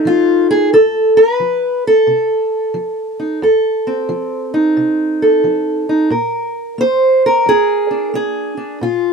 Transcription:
0.00 1.20 A3 soft
0.00 0.73 D#4 medium
0.05 0.68 F3 soft
0.05 0.50 F4 medium
0.51 0.73 G#4 medium
0.73 1.35 F2 medium
0.73 1.17 A4 medium
1.17 1.84 B4 medium
1.40 2.02 F3 medium
1.87 3.42 A4 medium
2.07 2.69 C3 medium
2.74 3.37 F3 medium
3.19 3.39 D#4 soft
3.42 4.04 F2 medium
3.42 5.21 A4 medium
3.87 6.09 C4 medium
4.09 4.71 F3 medium
4.54 5.88 D#4 medium
4.77 5.39 C3 medium
5.22 6.09 A4 medium
5.44 6.06 F3 soft
5.89 6.09 D#4 soft
6.10 6.73 A#2 medium
6.10 6.80 A#4 soft
6.78 7.41 A#3 medium
6.78 7.24 C5 loud
7.26 8.15 A#4 medium
7.46 8.09 F2 medium
7.46 8.14 G#4 medium
7.91 8.56 D4 soft
8.14 8.76 A#3 medium
8.14 9.13 G#4 medium
8.57 8.78 D4 soft
8.81 9.13 A#2 medium
8.81 9.13 F4 medium

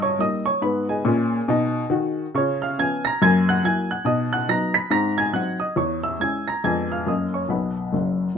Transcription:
0.00 0.11 G2 medium
0.00 0.18 C#5 medium
0.00 0.21 D#5 medium
0.00 0.19 C#6 medium
0.00 0.21 D#6 loud
0.19 0.42 G3 medium
0.19 0.43 A#3 medium
0.19 0.43 D#4 soft
0.19 0.44 D#5 medium
0.19 0.46 D#6 medium
0.46 0.61 C#5 medium
0.46 0.62 C#6 medium
0.62 0.96 G#2 medium
0.62 0.97 B3 medium
0.62 0.87 B4 medium
0.62 0.88 B5 medium
0.89 2.14 G#4 medium
0.89 2.14 D#5 medium
0.89 2.18 G#5 medium
1.05 1.39 A#2 medium
1.05 1.41 C#4 medium
1.48 1.82 B2 loud
1.48 1.83 D#4 medium
1.90 2.25 D#3 medium
1.90 2.25 F#4 medium
2.35 2.71 C#3 medium
2.35 2.60 F4 soft
2.35 2.60 C#5 medium
2.35 2.61 C#6 medium
2.62 2.77 F5 medium
2.62 2.78 F6 medium
2.79 3.02 F3 soft
2.79 3.02 B3 medium
2.79 3.02 C#4 medium
2.79 3.04 G#5 medium
2.79 3.05 G#6 medium
3.05 3.21 A#5 medium
3.05 3.21 A#6 loud
3.22 3.58 F#2 loud
3.22 3.46 A#3 medium
3.22 3.47 G#5 medium
3.22 3.48 G#6 loud
3.49 3.64 F#5 medium
3.49 3.64 F#6 loud
3.64 3.87 F#3 medium
3.64 3.88 A#3 soft
3.64 3.88 E4 medium
3.64 3.89 G#5 medium
3.64 3.91 G#6 medium
3.91 4.06 F#5 medium
3.91 4.07 F#6 medium
4.05 4.42 B2 medium
4.05 4.30 D#4 medium
4.05 4.31 D#5 medium
4.05 4.32 D#6 medium
4.33 4.49 F#5 medium
4.33 4.49 F#6 loud
4.49 4.72 F#3 medium
4.49 4.73 B3 soft
4.49 4.73 D#4 medium
4.49 4.75 A#5 medium
4.49 4.76 A#6 loud
4.74 4.91 B5 medium
4.74 4.92 B6 medium
4.90 5.28 G#2 medium
4.90 5.16 C4 medium
4.90 5.17 A#5 medium
4.90 5.18 A#6 loud
5.18 5.34 G#5 medium
5.18 5.35 G#6 loud
5.33 5.57 F#3 soft
5.33 5.57 C4 soft
5.33 5.58 D#4 soft
5.33 5.60 F#5 medium
5.33 5.61 F#6 medium
5.60 5.77 D#5 medium
5.60 5.77 D#6 medium
5.76 6.14 E2 medium
5.76 6.03 C#5 medium
5.76 6.04 C#6 medium
6.04 6.20 E5 medium
6.04 6.21 E6 medium
6.20 6.44 G#3 soft
6.20 6.44 C#4 medium
6.20 6.45 E4 soft
6.20 6.46 G#5 medium
6.20 6.48 G#6 medium
6.48 6.64 A#5 medium
6.48 6.64 A#6 medium
6.64 7.01 F2 medium
6.64 6.89 G#3 medium
6.64 6.88 B3 medium
6.64 6.88 D4 soft
6.64 6.90 G#5 medium
6.64 6.91 G#6 medium
6.92 7.07 F5 medium
6.92 7.08 F6 medium
7.07 7.44 F#2 medium
7.07 7.31 F#3 soft
7.07 7.32 A#3 soft
7.07 7.32 C#4 soft
7.07 7.33 D#5 soft
7.07 7.34 D#6 medium
7.34 7.50 C#5 soft
7.34 7.51 C#6 medium
7.49 7.84 B1 medium
7.49 7.84 B2 medium
7.49 8.37 B4 soft
7.49 8.37 F#5 soft
7.49 8.37 B5 medium
7.93 8.28 F#1 medium
7.93 8.28 F#2 medium

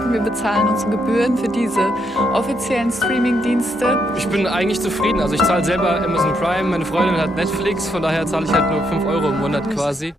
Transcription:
0.00 0.53 C2 medium
0.00 0.98 C4 medium
0.00 0.42 G4 medium
0.00 0.53 D5 medium
0.00 2.19 E5 medium
0.00 2.19 F#5 medium
0.00 0.56 D6 medium
0.00 2.20 E6 medium
0.00 2.19 F#6 loud
0.18 0.81 E4 soft
0.55 1.22 G2 medium
0.55 1.73 C5 medium
0.55 1.76 C6 medium
0.98 1.62 C4 medium
1.38 2.01 G4 medium
1.76 2.18 E4 soft
1.76 2.15 B4 medium
1.76 2.17 B5 medium
2.16 3.81 C2 medium
2.16 3.00 C5 medium
2.16 3.03 C6 medium
2.62 3.29 A3 soft
3.02 3.69 F#4 medium
3.02 3.80 F#5 medium
3.02 3.84 F#6 medium
3.45 4.08 D4 medium
3.84 5.38 C2 medium
3.84 4.98 D5 medium
3.84 5.02 D6 medium
4.25 4.87 A3 medium
4.64 5.26 F#4 medium
5.00 5.41 D4 soft
5.00 5.38 C5 medium
5.00 5.40 C6 medium
5.40 6.95 B1 medium
5.40 5.77 E5 medium
5.40 5.80 E6 loud
5.78 6.43 G3 soft
5.78 6.17 D5 medium
5.78 6.19 D6 medium
6.17 6.83 G4 medium
6.17 6.94 C5 medium
6.17 6.97 C6 medium
6.60 7.23 D4 medium
6.97 8.51 B1 medium
6.97 8.12 B4 medium
6.97 8.15 B5 medium
7.39 8.01 G3 medium
7.78 8.40 G4 medium
8.16 8.55 D4 soft
8.49 9.72 C2 medium
8.53 9.68 E5 medium
8.53 9.72 E6 loud
8.94 9.57 G3 medium
9.34 9.72 G4 medium

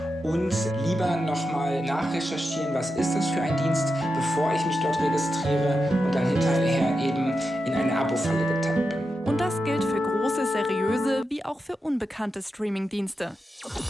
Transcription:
0.00 0.44 E2 soft
0.00 0.45 G#3 soft
0.00 0.46 B3 soft
0.00 0.24 C#5 soft
0.24 0.52 B4 soft
0.50 1.03 A2 soft
0.50 1.05 C#5 medium
1.04 1.99 E3 soft
1.04 1.99 C#4 soft
1.04 2.22 F#5 medium
2.02 2.94 E3 soft
2.02 2.94 C#4 soft
2.50 2.99 E5 soft
2.98 3.45 E3 soft
2.98 3.45 C#4 soft
2.98 3.49 F#5 medium
3.48 4.00 C#3 soft
3.48 4.03 E5 medium
4.01 4.94 E3 soft
4.01 4.94 C#4 soft
4.01 5.45 A5 medium
4.99 5.40 E3 soft
4.99 5.41 C#4 soft
5.43 5.89 D3 medium
5.43 5.91 C#5 medium
5.90 6.32 F#3 soft
5.90 6.32 B3 soft
5.90 6.37 B4 medium
6.35 6.80 E3 medium
6.35 6.81 C#5 medium
6.81 7.71 A3 soft
6.81 7.71 C#4 soft
6.81 7.28 F#5 medium
7.27 8.25 E5 medium
7.76 8.21 A3 soft
7.76 8.21 C#4 soft
8.24 8.74 E3 soft
8.24 8.96 D5 medium
8.75 9.23 G#3 soft
8.75 9.23 B3 soft
9.26 9.77 A2 soft
9.26 11.23 A4 medium
9.78 10.84 A3 soft
9.78 10.84 C#4 soft
10.88 11.23 A3 soft
10.88 11.23 C#4 soft

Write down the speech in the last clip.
und lieber nochmal nachrecherchieren, was ist das für ein Dienst, bevor ich mich dort registriere und dann hinterher eben in eine Abo-Falle getappt bin. Und das gilt für große, seriöse wie auch für unbekannte Streamingdienste.